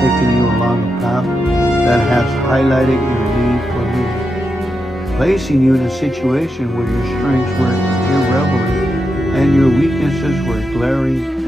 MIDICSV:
0, 0, Header, 1, 6, 480
1, 0, Start_track
1, 0, Key_signature, 6, "major"
1, 0, Tempo, 748130
1, 795, Tempo, 797872
1, 796, Time_signature, 3, 2, 24, 8
1, 1755, Tempo, 864553
1, 2235, Tempo, 923077
1, 2715, Tempo, 980392
1, 3195, Tempo, 1081081
1, 5520, End_track
2, 0, Start_track
2, 0, Title_t, "Trumpet section"
2, 0, Program_c, 0, 61
2, 0, Note_on_c, 0, 82, 127
2, 525, Note_off_c, 0, 82, 0
2, 794, Note_on_c, 0, 77, 127
2, 1483, Note_off_c, 0, 77, 0
2, 1513, Note_on_c, 0, 73, 100
2, 1742, Note_off_c, 0, 73, 0
2, 1757, Note_on_c, 0, 68, 103
2, 2214, Note_off_c, 0, 68, 0
2, 2234, Note_on_c, 0, 66, 105
2, 3175, Note_off_c, 0, 66, 0
2, 3674, Note_on_c, 0, 66, 127
2, 5093, Note_off_c, 0, 66, 0
2, 5520, End_track
3, 0, Start_track
3, 0, Title_t, "French horn section"
3, 0, Program_c, 1, 60
3, 0, Note_on_c, 1, 61, 102
3, 73, Note_on_c, 1, 63, 118
3, 79, Note_off_c, 1, 61, 0
3, 295, Note_off_c, 1, 63, 0
3, 316, Note_on_c, 1, 61, 111
3, 537, Note_off_c, 1, 61, 0
3, 554, Note_on_c, 1, 63, 114
3, 794, Note_on_c, 1, 65, 118
3, 797, Note_off_c, 1, 63, 0
3, 1167, Note_off_c, 1, 65, 0
3, 1269, Note_on_c, 1, 68, 106
3, 1493, Note_off_c, 1, 68, 0
3, 1503, Note_on_c, 1, 66, 102
3, 1736, Note_off_c, 1, 66, 0
3, 1758, Note_on_c, 1, 65, 85
3, 1976, Note_off_c, 1, 65, 0
3, 1985, Note_on_c, 1, 63, 85
3, 2215, Note_off_c, 1, 63, 0
3, 2228, Note_on_c, 1, 61, 81
3, 2642, Note_off_c, 1, 61, 0
3, 2710, Note_on_c, 1, 61, 86
3, 2932, Note_off_c, 1, 61, 0
3, 2947, Note_on_c, 1, 63, 89
3, 3176, Note_off_c, 1, 63, 0
3, 3193, Note_on_c, 1, 65, 92
3, 3424, Note_on_c, 1, 66, 85
3, 3429, Note_off_c, 1, 65, 0
3, 3652, Note_off_c, 1, 66, 0
3, 3668, Note_on_c, 1, 66, 104
3, 3669, Note_on_c, 1, 61, 111
3, 5087, Note_off_c, 1, 66, 0
3, 5088, Note_off_c, 1, 61, 0
3, 5520, End_track
4, 0, Start_track
4, 0, Title_t, "Trombone section"
4, 0, Program_c, 2, 61
4, 0, Note_on_c, 2, 49, 125
4, 0, Note_on_c, 2, 58, 125
4, 770, Note_off_c, 2, 49, 0
4, 792, Note_on_c, 2, 49, 121
4, 1241, Note_off_c, 2, 58, 0
4, 1269, Note_on_c, 2, 56, 104
4, 2140, Note_off_c, 2, 56, 0
4, 2235, Note_on_c, 2, 58, 77
4, 3447, Note_off_c, 2, 49, 0
4, 3448, Note_off_c, 2, 58, 0
4, 3671, Note_on_c, 2, 49, 99
4, 3672, Note_on_c, 2, 58, 115
4, 5090, Note_off_c, 2, 49, 0
4, 5090, Note_off_c, 2, 58, 0
4, 5520, End_track
5, 0, Start_track
5, 0, Title_t, "Timpani"
5, 0, Program_c, 3, 47
5, 790, Note_on_c, 3, 49, 120
5, 1481, Note_off_c, 3, 49, 0
5, 2235, Note_on_c, 3, 42, 116
5, 2931, Note_off_c, 3, 42, 0
5, 3673, Note_on_c, 3, 42, 92
5, 3701, Note_off_c, 3, 42, 0
5, 3703, Note_on_c, 3, 42, 91
5, 3732, Note_off_c, 3, 42, 0
5, 3733, Note_on_c, 3, 42, 93
5, 3761, Note_off_c, 3, 42, 0
5, 3763, Note_on_c, 3, 42, 82
5, 3789, Note_off_c, 3, 42, 0
5, 3789, Note_on_c, 3, 42, 101
5, 3817, Note_off_c, 3, 42, 0
5, 3817, Note_on_c, 3, 42, 89
5, 3846, Note_off_c, 3, 42, 0
5, 3846, Note_on_c, 3, 42, 90
5, 3875, Note_off_c, 3, 42, 0
5, 3875, Note_on_c, 3, 42, 84
5, 3901, Note_off_c, 3, 42, 0
5, 3901, Note_on_c, 3, 42, 92
5, 3930, Note_off_c, 3, 42, 0
5, 3932, Note_on_c, 3, 42, 84
5, 3960, Note_off_c, 3, 42, 0
5, 3960, Note_on_c, 3, 42, 90
5, 3988, Note_off_c, 3, 42, 0
5, 3988, Note_on_c, 3, 42, 88
5, 4016, Note_off_c, 3, 42, 0
5, 4016, Note_on_c, 3, 42, 89
5, 4044, Note_off_c, 3, 42, 0
5, 4044, Note_on_c, 3, 42, 79
5, 4073, Note_off_c, 3, 42, 0
5, 4073, Note_on_c, 3, 42, 101
5, 4102, Note_off_c, 3, 42, 0
5, 4103, Note_on_c, 3, 42, 93
5, 4131, Note_off_c, 3, 42, 0
5, 4132, Note_on_c, 3, 42, 93
5, 4159, Note_off_c, 3, 42, 0
5, 4159, Note_on_c, 3, 42, 90
5, 4188, Note_off_c, 3, 42, 0
5, 4188, Note_on_c, 3, 42, 103
5, 4217, Note_off_c, 3, 42, 0
5, 4218, Note_on_c, 3, 42, 89
5, 4247, Note_off_c, 3, 42, 0
5, 4249, Note_on_c, 3, 42, 101
5, 4276, Note_off_c, 3, 42, 0
5, 4276, Note_on_c, 3, 42, 93
5, 4305, Note_off_c, 3, 42, 0
5, 4306, Note_on_c, 3, 42, 94
5, 4334, Note_off_c, 3, 42, 0
5, 4334, Note_on_c, 3, 42, 93
5, 4361, Note_off_c, 3, 42, 0
5, 4361, Note_on_c, 3, 42, 98
5, 4389, Note_off_c, 3, 42, 0
5, 4389, Note_on_c, 3, 42, 84
5, 4417, Note_off_c, 3, 42, 0
5, 4417, Note_on_c, 3, 42, 94
5, 4445, Note_off_c, 3, 42, 0
5, 4445, Note_on_c, 3, 42, 90
5, 4474, Note_off_c, 3, 42, 0
5, 4475, Note_on_c, 3, 42, 94
5, 4503, Note_off_c, 3, 42, 0
5, 4504, Note_on_c, 3, 42, 94
5, 4533, Note_off_c, 3, 42, 0
5, 4534, Note_on_c, 3, 42, 93
5, 4561, Note_off_c, 3, 42, 0
5, 4561, Note_on_c, 3, 42, 92
5, 4589, Note_off_c, 3, 42, 0
5, 4589, Note_on_c, 3, 42, 89
5, 4614, Note_off_c, 3, 42, 0
5, 4614, Note_on_c, 3, 42, 85
5, 4642, Note_off_c, 3, 42, 0
5, 4642, Note_on_c, 3, 42, 91
5, 4671, Note_off_c, 3, 42, 0
5, 4671, Note_on_c, 3, 42, 84
5, 4700, Note_off_c, 3, 42, 0
5, 4700, Note_on_c, 3, 42, 95
5, 4729, Note_off_c, 3, 42, 0
5, 4729, Note_on_c, 3, 42, 90
5, 4758, Note_off_c, 3, 42, 0
5, 4761, Note_on_c, 3, 42, 94
5, 4787, Note_off_c, 3, 42, 0
5, 4787, Note_on_c, 3, 42, 84
5, 4816, Note_off_c, 3, 42, 0
5, 4817, Note_on_c, 3, 42, 106
5, 4845, Note_off_c, 3, 42, 0
5, 4846, Note_on_c, 3, 42, 87
5, 4874, Note_off_c, 3, 42, 0
5, 4874, Note_on_c, 3, 42, 89
5, 4903, Note_off_c, 3, 42, 0
5, 4905, Note_on_c, 3, 42, 88
5, 4934, Note_off_c, 3, 42, 0
5, 4934, Note_on_c, 3, 42, 92
5, 4962, Note_off_c, 3, 42, 0
5, 4962, Note_on_c, 3, 42, 87
5, 4991, Note_off_c, 3, 42, 0
5, 4991, Note_on_c, 3, 42, 96
5, 5019, Note_off_c, 3, 42, 0
5, 5019, Note_on_c, 3, 42, 90
5, 5048, Note_off_c, 3, 42, 0
5, 5050, Note_on_c, 3, 42, 92
5, 5077, Note_off_c, 3, 42, 0
5, 5077, Note_on_c, 3, 42, 94
5, 5106, Note_off_c, 3, 42, 0
5, 5520, End_track
6, 0, Start_track
6, 0, Title_t, "Tuba"
6, 0, Program_c, 4, 58
6, 0, Note_on_c, 4, 42, 114
6, 769, Note_off_c, 4, 42, 0
6, 795, Note_on_c, 4, 37, 105
6, 2030, Note_off_c, 4, 37, 0
6, 2236, Note_on_c, 4, 42, 80
6, 3448, Note_off_c, 4, 42, 0
6, 3671, Note_on_c, 4, 42, 99
6, 5090, Note_off_c, 4, 42, 0
6, 5520, End_track
0, 0, End_of_file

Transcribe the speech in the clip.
taken you along a path that has highlighted your need for me, placing you in a situation where your strengths were irrelevant and your weaknesses were glaring